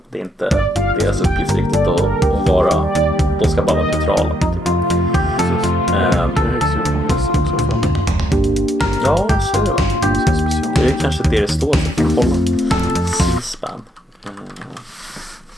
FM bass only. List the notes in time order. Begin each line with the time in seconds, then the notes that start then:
0.51 G1
0.76 G1
1.00 G1
1.24 F1
1.49 G1
1.73 G1
1.98 G1
2.22 D2
2.46 D#2
2.71 D#2
2.95 D#2
3.19 D2
3.44 D#2
3.68 D#2
3.93 D#2
4.17 D#2
4.42 F2
4.66 F2
4.90 F2
5.14 D#2
5.39 F2
5.63 F2
5.88 F2
6.12 C2
6.37 D2
6.61 D2
6.85 D2
7.10 C2
7.34 D2
7.59 D2
7.83 D2
8.07 F1
8.32 G1
8.81 G1
9.05 G1
9.29 G1
9.54 G1
9.78 G1
10.02 G1
10.27 D#2
10.76 D#2
11.00 D#2
11.25 D#2
11.49 D#2
11.73 D#2
11.98 D#2
12.22 F2
12.71 F2
12.95 F2
13.20 F2